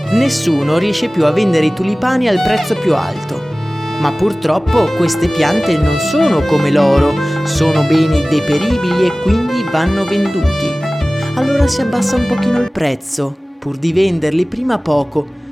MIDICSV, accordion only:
0, 0, Header, 1, 2, 480
1, 0, Start_track
1, 0, Tempo, 385109
1, 50, Time_signature, 6, 3, 24, 8
1, 15806, End_track
2, 0, Start_track
2, 0, Title_t, "Accordion"
2, 0, Program_c, 0, 21
2, 5805, Note_on_c, 0, 69, 88
2, 6072, Note_on_c, 0, 72, 80
2, 6073, Note_off_c, 0, 69, 0
2, 6286, Note_off_c, 0, 72, 0
2, 6308, Note_on_c, 0, 72, 84
2, 6520, Note_off_c, 0, 72, 0
2, 6540, Note_on_c, 0, 74, 78
2, 7016, Note_on_c, 0, 76, 87
2, 7039, Note_off_c, 0, 74, 0
2, 7234, Note_off_c, 0, 76, 0
2, 7254, Note_on_c, 0, 76, 120
2, 7975, Note_on_c, 0, 72, 83
2, 7994, Note_off_c, 0, 76, 0
2, 8131, Note_off_c, 0, 72, 0
2, 8149, Note_on_c, 0, 72, 69
2, 8292, Note_off_c, 0, 72, 0
2, 8311, Note_on_c, 0, 72, 81
2, 8459, Note_on_c, 0, 67, 69
2, 8467, Note_off_c, 0, 72, 0
2, 8675, Note_off_c, 0, 67, 0
2, 8695, Note_on_c, 0, 69, 94
2, 8946, Note_on_c, 0, 72, 84
2, 8957, Note_off_c, 0, 69, 0
2, 9378, Note_off_c, 0, 72, 0
2, 9413, Note_on_c, 0, 74, 90
2, 9650, Note_off_c, 0, 74, 0
2, 9661, Note_on_c, 0, 76, 92
2, 10136, Note_on_c, 0, 74, 98
2, 10142, Note_off_c, 0, 76, 0
2, 10375, Note_off_c, 0, 74, 0
2, 10394, Note_on_c, 0, 74, 78
2, 10822, Note_off_c, 0, 74, 0
2, 10855, Note_on_c, 0, 71, 91
2, 11566, Note_on_c, 0, 69, 86
2, 11595, Note_off_c, 0, 71, 0
2, 11823, Note_on_c, 0, 72, 70
2, 11832, Note_off_c, 0, 69, 0
2, 12297, Note_on_c, 0, 74, 82
2, 12303, Note_off_c, 0, 72, 0
2, 12774, Note_on_c, 0, 76, 78
2, 12796, Note_off_c, 0, 74, 0
2, 13016, Note_off_c, 0, 76, 0
2, 13016, Note_on_c, 0, 74, 84
2, 13497, Note_on_c, 0, 76, 85
2, 13516, Note_off_c, 0, 74, 0
2, 13727, Note_on_c, 0, 74, 78
2, 13737, Note_off_c, 0, 76, 0
2, 14197, Note_off_c, 0, 74, 0
2, 14216, Note_on_c, 0, 74, 67
2, 14451, Note_on_c, 0, 71, 92
2, 14456, Note_off_c, 0, 74, 0
2, 14698, Note_on_c, 0, 72, 66
2, 14714, Note_off_c, 0, 71, 0
2, 14846, Note_off_c, 0, 72, 0
2, 15006, Note_on_c, 0, 72, 74
2, 15161, Note_on_c, 0, 74, 82
2, 15170, Note_off_c, 0, 72, 0
2, 15806, Note_off_c, 0, 74, 0
2, 15806, End_track
0, 0, End_of_file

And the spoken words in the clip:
Nessuno riesce più a vendere i tulipani al prezzo più alto. Ma purtroppo queste piante non sono come l'oro, sono beni deperibili e quindi vanno venduti. Allora si abbassa un pochino il prezzo, pur di venderli prima poco.